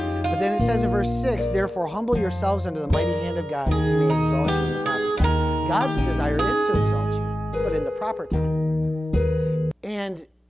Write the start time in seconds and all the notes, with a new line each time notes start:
Already playing: F2 C#4 D#4 F4 G4
0.24 F4
0.59 A#1 A#3
1.37 G#4 A#4 D5
2.13 F2 F3
2.90 F2 G#4 A#4 D5
3.66 D#2 D#3
3.71 G#4
4.10 D#4
4.44 G#3 B3 D#4 G4
4.86 G#4
5.17 D#2 D#3 B4
5.24 A#4
5.81 G4
5.97 A#1 C#4 D#4 G5
6.39 G#4
6.74 G#1 G#3
7.53 G#4 A#4 B4
8.32 D#2 D#3
9.13 D#2 G#4 A#4 B4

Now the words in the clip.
But then it says in verse 6 Therefore, humble yourselves under the mighty hand of God that he may exalt you in the proper time. God's desire is to exalt you, but in the proper time. And